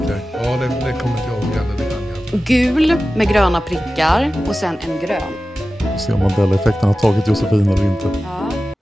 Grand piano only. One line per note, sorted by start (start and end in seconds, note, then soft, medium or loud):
0.00 0.32 G#4 medium
0.00 0.35 E5 medium
0.34 0.45 A#4 medium
0.34 0.44 F#5 loud
0.46 0.68 B4 medium
0.46 0.70 G#5 loud
0.70 0.81 G#4 medium
0.70 0.82 E5 medium
0.82 1.04 B4 medium
0.82 1.04 F#5 medium
1.05 1.17 B4 medium
1.05 1.18 G#5 medium
1.17 1.52 B4 medium
1.17 1.55 F#5 medium
1.43 1.53 D#3 medium
1.43 1.53 F3 medium
1.43 1.54 G#3 medium
1.43 1.54 B3 medium
1.54 1.78 G#4 medium
1.54 1.79 F5 medium
1.79 1.90 F4 medium
1.79 1.88 C#5 medium
1.89 2.25 F4 medium
1.89 2.24 C#5 medium
2.67 2.73 F4 medium
2.67 2.72 D5 medium
2.81 2.89 D5 medium
2.88 2.99 D#3 medium
2.88 3.00 F#3 medium
2.88 3.00 A#3 medium
2.88 3.00 C#4 medium
2.88 3.24 D#5 medium
2.92 3.25 F#4 medium
3.26 3.72 B4 medium
3.26 3.76 G#5 loud
3.75 4.09 A#4 medium
3.75 4.10 F#5 medium
4.12 4.41 A#4 medium
4.12 4.44 F#5 medium
4.33 4.45 E3 medium
4.33 4.46 G#3 medium
4.33 4.46 A3 medium
4.33 4.46 C#4 medium
4.43 4.48 C#5 medium
4.49 4.83 F#4 medium
4.49 4.83 D#5 medium
4.86 5.08 E4 medium
4.86 5.11 C#5 medium
5.09 5.55 D#4 medium
5.09 5.60 C5 medium
5.59 5.64 F4 medium
5.59 5.65 D5 medium
5.71 5.81 D5 medium
5.81 5.92 F#3 medium
5.81 5.92 G#3 medium
5.81 5.93 B3 medium
5.81 5.93 D#4 medium
5.81 6.17 G#4 medium
5.85 6.21 E5 medium
6.21 6.31 A#4 medium
6.21 6.31 F#5 medium
6.32 6.54 B4 medium
6.32 6.57 G#5 medium
6.57 6.62 G#4 medium
6.57 6.62 E5 medium
6.68 6.91 B4 medium
6.68 6.91 F#5 medium
6.94 7.04 B4 medium
6.94 7.06 G#5 medium
7.06 7.39 B4 medium
7.06 7.43 F#5 medium
7.28 7.40 G#3 medium
7.28 7.40 A#3 medium
7.28 7.40 C#4 medium
7.28 7.40 E4 medium
7.43 7.49 A#4 medium
7.43 7.48 E5 medium
7.66 7.78 E4 medium
7.66 7.76 C#5 medium
7.77 8.01 E4 medium
7.77 8.12 C#5 medium
8.01 8.13 G#3 medium
8.01 8.13 A#3 medium
8.01 8.13 C#4 medium
8.01 8.13 E4 medium
8.38 8.50 G#3 medium
8.38 8.50 A#3 medium
8.38 8.50 C#4 medium
8.38 8.50 E4 medium
8.52 8.74 E4 medium
8.52 8.74 C#5 medium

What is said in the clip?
okej. Ja, det, det kommer inte jag ihåg heller, det kan jag inte. Gul med gröna prickar och sen en grön. Vi ser om Mandela-effekten har tagit Josefin eller inte. Ja.